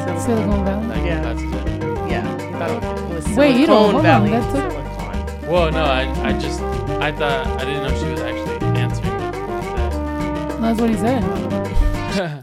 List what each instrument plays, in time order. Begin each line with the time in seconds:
Already playing: upright bass G2, upright piano D3 D4 D5, trombone C4
0.08 cowbell, high conga, low agogo, long guiro, claves
0.23 upright piano G3 G4 A#4, high conga
0.37 trombone D4, cowbell, high conga, low timbale, low agogo, short guiro, claves
0.51 upright bass D2, upright piano G3 G4 A#4, trombone C4, cowbell, short guiro
0.66 cowbell, high conga, low agogo, long guiro
0.81 upright piano D3 D4 D5, trombone G3, high conga
0.94 upright bass C2, trombone D3, cowbell, high conga, low timbale, low agogo, short guiro, claves
1.09 upright piano D#3 D#4 D#5, high conga, short guiro
1.23 upright piano D#3 D#4 D#5, cowbell, high conga, low agogo, long guiro
1.37 high conga, low agogo, claves
1.52 upright piano G3 G4 C5, cowbell, high conga, high timbale, short guiro
1.66 upright bass G2, upright piano D#3 D#4 D#5, cowbell, short guiro
1.72 low timbale
1.81 trombone A#4, cowbell, high conga, low conga, low timbale, low agogo, long guiro, claves
1.95 upright bass F2, upright piano G3 G4 C5, trombone G4, cowbell
2.10 upright bass G2, trombone F4, cowbell, high conga, low timbale, low agogo, short guiro
2.20 upright piano D3, trombone C4, low timbale
2.24 upright piano D4 D5, cowbell, high conga, short guiro
2.29 low timbale
2.39 trombone D4, cowbell, high conga, low agogo, long guiro, claves, maracas
2.52 upright piano G3 G4 A#4, trombone C4, high conga, maracas
2.66 trombone A#3, cowbell, high conga, low timbale, low agogo, short guiro, claves, maracas
2.81 upright bass D2, trombone G3, upright piano G3 G4 A#4, cowbell, high conga, short guiro, maracas
2.96 cowbell, high conga, low agogo, long guiro, maracas
3.10 upright piano D3 D4 D5, high conga, maracas
3.25 upright bass D#2, cowbell, high conga, low timbale, low agogo, short guiro, claves, maracas
3.39 upright piano D#3 D#4 D#5, trombone C4, high conga, short guiro, maracas
3.54 upright piano D#3 D#4 D#5, cowbell, low agogo, long guiro, maracas
3.69 trombone D4, high conga, low agogo, claves, maracas
3.83 upright piano G3 G4 A#4, trombone D#4, cowbell, high conga, low timbale, short guiro, maracas
3.97 upright bass A#1, upright piano D#3 D#4 D#5, cowbell, short guiro, maracas
4.12 trombone F4, cowbell, high conga, low conga, low agogo, long guiro, claves, maracas
4.27 upright bass A1, upright piano G3 G4 A#4, trombone G4, cowbell, high conga, low conga, maracas
4.41 upright bass G1, cowbell, high conga, low timbale, low agogo, short guiro, maracas
4.56 upright piano D3 D4 D5, trombone G4, cowbell, high conga, short guiro, maracas
4.70 cowbell, high conga, low agogo, long guiro, claves, maracas
4.84 upright piano G3 G4 A#4, high conga, maracas
4.99 cowbell, high conga, low timbale, low agogo, short guiro, claves, maracas
5.12 upright bass D2, upright piano G3 G4 A#4, cowbell, short guiro, maracas
5.27 cowbell, high conga, low agogo, long guiro, maracas
5.42 upright piano D3 D4 D5, high conga, maracas
5.56 upright bass C2, cowbell, high conga, low timbale, low agogo, short guiro, claves, maracas
5.71 upright piano D#3 D#4 D#5, trombone C4, high conga, short guiro, maracas
5.85 upright piano D#3 D#4 D#5, cowbell, high conga, low agogo, long guiro, maracas
5.99 trombone C4, high conga, low agogo, claves, maracas
6.14 upright piano G3 G4 C5, trombone F4, cowbell, high conga, low timbale, short guiro, maracas
6.28 upright bass C2, upright piano D#3 D#4 D#5, cowbell, high conga, short guiro, maracas
6.43 trombone F4, cowbell, low agogo, long guiro, claves, maracas
6.58 upright piano G3 G4 C5, trombone G4, cowbell, maracas
6.72 upright bass G1, cowbell, low conga, low timbale, low agogo, short guiro, maracas
6.87 upright piano D3 D4 D5, trombone G4, cowbell, low conga, short guiro, maracas
7.01 cowbell, high conga, low agogo, long guiro, claves, maracas
7.15 upright piano G3 G4 A#4, trombone A#4, high conga, maracas
7.29 cowbell, high conga, low timbale, low agogo, short guiro, claves, maracas
7.44 upright bass D2, upright piano G3 G4 A#4, trombone G4, cowbell, short guiro, maracas
7.59 trombone G4, cowbell, high conga, low agogo, long guiro, maracas
7.73 upright piano D3 D4 D5, high conga, maracas
7.88 upright bass D#2, trombone A#4, cowbell, high conga, low timbale, low agogo, short guiro, claves, maracas
8.02 upright piano D#3 D#4 D#5, high conga, short guiro, maracas
8.16 upright piano D#3 D#4 D#5, trombone C5, cowbell, high conga, low agogo, long guiro, maracas
8.31 high conga, low agogo, claves, maracas
8.46 upright piano G3 G4 A#4, trombone A#4, cowbell, high conga, low timbale, short guiro, maracas
8.60 upright bass A#1, upright piano D#3 D#4 D#5, trombone G4, cowbell, short guiro, maracas
8.75 cowbell, high conga, low conga, low agogo, long guiro, claves, maracas
8.90 upright bass A1, upright piano G3 G4 A#4, cowbell, high conga, maracas
9.04 upright bass G1, trombone G4, cowbell, high conga, low timbale, low agogo, short guiro, maracas
9.18 upright piano D3 D4 D5, trombone F4, cowbell, high conga, short guiro, maracas
9.33 trombone G4, cowbell, high conga, low agogo, long guiro, claves, maracas
9.47 upright piano G3 G4 A#4, trombone F4, high conga, maracas
9.62 trombone G4, cowbell, high conga, low timbale, low agogo, short guiro, claves, maracas
9.76 upright bass D2, upright piano G3 G4 A#4, trombone F4, cowbell, high conga, short guiro, maracas
9.91 trombone D4, cowbell, high conga, low agogo, long guiro, maracas
10.05 upright piano D3 D4 D5, high conga, maracas
10.20 upright bass C2, cowbell, high conga, low timbale, low agogo, short guiro, claves, maracas
10.35 upright piano D#3 D#4 D#5, high conga, short guiro, maracas
10.49 upright piano D#3 D#4 D#5, cowbell, low agogo, long guiro, maracas
10.63 high conga, low agogo, claves, maracas
10.78 upright piano G3 G4 C5, cowbell, high bongo, high conga, low timbale, short guiro, maracas
10.88 high bongo
10.92 upright bass G2, upright piano D#3 D#4 D#5, trombone G4, cowbell, high timbale, short guiro, maracas
11.06 trombone C4, cowbell, high bongo, high conga, low conga, high timbale, low agogo, long guiro, claves, maracas
11.16 low bongo
11.21 upright bass F2, upright piano G3 G4 C5, trombone G4, cowbell, high conga, low timbale, maracas
11.26 low bongo
11.35 upright bass G2, trombone C4, cowbell, low bongo, high conga, low timbale, low agogo, short guiro, maracas
11.45 low bongo
11.50 upright piano D3 D4 D5, trombone G3, cowbell, high conga, low timbale, short guiro, maracas
11.55 low bongo
11.64 upright piano G3 G4 A#4, cowbell, high conga, low agogo, long guiro, claves, maracas
11.79 upright piano D3 D4 D5, high conga, maracas
11.94 horn section D4 F4, cowbell, high conga, low timbale, low agogo, short guiro, claves, maracas
12.08 upright bass D2, upright piano G3 G4 A#4, horn section D#4 G4, cowbell, high conga, short guiro, maracas